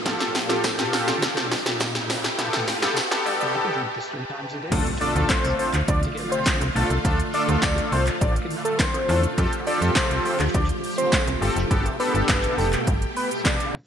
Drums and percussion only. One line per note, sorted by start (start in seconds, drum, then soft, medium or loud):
0.06 kick loud
0.06 snare loud
0.06 closed hi-hat medium
0.06 shaker medium
0.20 snare loud
0.20 shaker medium
0.35 snare loud
0.35 open hi-hat medium
0.35 shaker soft
0.50 snare loud
0.50 shaker medium
0.64 kick loud
0.64 snare loud
0.64 closed hi-hat medium
0.64 tambourine medium
0.64 shaker medium
0.79 snare loud
0.79 shaker medium
0.93 snare loud
0.93 open hi-hat medium
0.93 shaker medium
1.08 snare loud
1.08 shaker medium
1.22 kick loud
1.22 snare loud
1.22 closed hi-hat medium
1.22 shaker medium
1.37 snare loud
1.37 shaker medium
1.51 snare loud
1.51 open hi-hat medium
1.51 shaker medium
1.66 snare loud
1.66 shaker medium
1.80 kick loud
1.80 snare loud
1.80 closed hi-hat medium
1.80 tambourine loud
1.80 shaker medium
1.95 snare loud
1.95 shaker medium
2.10 snare loud
2.10 open hi-hat medium
2.10 shaker medium
2.24 snare loud
2.24 shaker medium
2.39 kick loud
2.39 snare loud
2.39 closed hi-hat medium
2.39 shaker medium
2.53 snare loud
2.53 shaker medium
2.68 snare loud
2.68 open hi-hat medium
2.68 shaker soft
2.82 snare loud
2.82 shaker medium
2.97 snare loud
2.97 closed hi-hat medium
2.97 tambourine medium
2.97 shaker medium
3.11 snare loud
3.11 shaker medium
3.26 open hi-hat medium
3.26 shaker medium
3.41 shaker medium
4.72 kick loud
4.72 closed hi-hat medium
4.72 crash loud
4.72 shaker medium
4.87 closed hi-hat medium
4.87 shaker medium
5.01 open hi-hat medium
5.01 shaker medium
5.16 closed hi-hat medium
5.16 shaker medium
5.29 kick loud
5.29 snare loud
5.29 clap loud
5.29 closed hi-hat medium
5.29 tambourine medium
5.29 shaker medium
5.45 closed hi-hat medium
5.45 shaker medium
5.59 open hi-hat medium
5.59 shaker medium
5.74 clap medium
5.74 closed hi-hat medium
5.74 shaker medium
5.88 kick loud
5.88 closed hi-hat medium
5.88 shaker medium
6.03 closed hi-hat medium
6.03 shaker medium
6.17 open hi-hat medium
6.17 shaker medium
6.32 closed hi-hat medium
6.32 shaker medium
6.46 kick loud
6.46 snare medium
6.46 clap loud
6.46 closed hi-hat medium
6.46 tambourine loud
6.46 shaker medium
6.61 closed hi-hat medium
6.61 shaker medium
6.76 open hi-hat medium
6.76 shaker medium
6.90 closed hi-hat medium
6.90 shaker medium
7.05 kick loud
7.05 closed hi-hat medium
7.05 shaker medium
7.20 closed hi-hat medium
7.20 shaker medium
7.34 open hi-hat medium
7.34 shaker soft
7.49 closed hi-hat medium
7.49 shaker medium
7.62 kick loud
7.62 snare loud
7.62 clap loud
7.62 closed hi-hat medium
7.62 tambourine medium
7.62 shaker medium
7.78 closed hi-hat medium
7.78 shaker medium
7.92 open hi-hat medium
7.92 shaker medium
8.07 clap medium
8.07 closed hi-hat medium
8.07 shaker medium
8.21 kick loud
8.21 closed hi-hat medium
8.21 shaker medium
8.36 closed hi-hat medium
8.36 shaker medium
8.51 open hi-hat medium
8.51 shaker medium
8.65 closed hi-hat medium
8.65 shaker medium
8.79 kick loud
8.79 snare medium
8.79 clap loud
8.79 closed hi-hat medium
8.79 tambourine medium
8.79 shaker medium
8.94 closed hi-hat medium
8.94 shaker medium
9.09 open hi-hat medium
9.09 shaker medium
9.23 closed hi-hat medium
9.23 shaker medium
9.38 kick loud
9.38 closed hi-hat medium
9.38 shaker medium
9.53 closed hi-hat medium
9.53 shaker medium
9.67 open hi-hat medium
9.67 shaker medium
9.82 closed hi-hat medium
9.82 shaker medium
9.95 kick loud
9.95 snare loud
9.95 clap loud
9.95 closed hi-hat medium
9.95 tambourine medium
9.95 shaker medium
10.11 closed hi-hat medium
10.11 shaker medium
10.25 open hi-hat medium
10.25 shaker medium
10.40 clap medium
10.40 closed hi-hat medium
10.40 shaker medium
10.54 kick loud
10.54 closed hi-hat medium
10.54 shaker medium
10.69 closed hi-hat medium
10.69 shaker medium
10.84 open hi-hat medium
10.84 shaker medium
10.98 closed hi-hat medium
10.98 shaker medium
11.12 kick loud
11.12 snare medium
11.12 clap loud
11.12 closed hi-hat medium
11.12 tambourine loud
11.12 shaker medium
11.27 closed hi-hat medium
11.27 shaker medium
11.42 open hi-hat medium
11.42 shaker medium
11.56 closed hi-hat medium
11.56 shaker medium
11.71 kick loud
11.71 closed hi-hat medium
11.71 shaker medium
11.86 closed hi-hat medium
11.86 shaker medium
12.00 open hi-hat medium
12.00 shaker medium
12.15 closed hi-hat soft
12.15 shaker medium
12.28 kick loud
12.28 snare loud
12.28 clap loud
12.28 closed hi-hat medium
12.28 tambourine medium
12.28 shaker medium
12.44 closed hi-hat medium
12.44 shaker medium
12.58 open hi-hat medium
12.58 shaker medium
12.73 clap medium
12.73 closed hi-hat medium
12.73 shaker medium
12.87 kick loud
12.87 closed hi-hat medium
12.87 shaker medium
13.02 closed hi-hat medium
13.02 shaker medium
13.16 open hi-hat medium
13.16 shaker soft
13.31 closed hi-hat medium
13.31 shaker medium
13.45 kick loud
13.45 snare medium
13.45 clap loud
13.45 closed hi-hat medium
13.45 tambourine loud
13.45 shaker medium
13.60 closed hi-hat medium
13.60 shaker medium